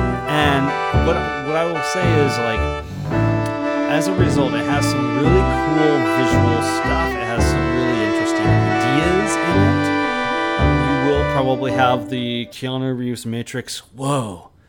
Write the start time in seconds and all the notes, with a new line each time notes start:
Already playing: G4 B4 E5
0.13 D5
0.26 G4 B4 E5
0.40 E2 E3
0.67 A4 D5 F#5
0.94 D2 D3 F#3 A3 F#4
1.47 G5
1.74 A4 D5 F#5
2.02 A1 A2 D3 F#3 A3 F#4
2.56 D2 D3
2.84 G1
2.90 F#1
2.97 G1
3.05 G#1
3.10 A1 A2 D3 E3 A3 D4 E4 A4
3.64 A4 D5
4.18 E1 E2 D3 E3 A3 E4 A4 E5
4.44 A4 D5
4.71 A1 A2
5.23 C2 C3 G3 B3 E4 G4 B4 E5
5.52 G5
5.77 F#5
6.04 G4 B4 E5
6.31 G1 G2 C3 G3 B3 E4
6.84 C2 C3 G4
7.11 F#4
7.37 D2 D3 F#3 A3 E4 F#4 A4 C5
7.92 F#4 A4 D5
8.43 A1 A2 D3 F#3 A3 F#4 A4 E5
8.71 A4 D5 F#5
8.99 D2 D3
9.25 B4 D5 G5
9.51 G1 G2 D3 G3 B3 D4 G4
9.80 A4
10.07 B3 B4
10.33 E4 A4
10.59 D2 D3 G3 B3 D4 G4 B4
10.87 E4
11.01 C5
11.13 D2 D3 D4 D5
11.67 G1 G2 B3 D4 G4 D5 B5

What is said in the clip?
And what what i will say is like as a result, it has some really cool visual stuff. It has some really interesting ideas in it. You will probably have the Keanu Reeves Matrix, whoa,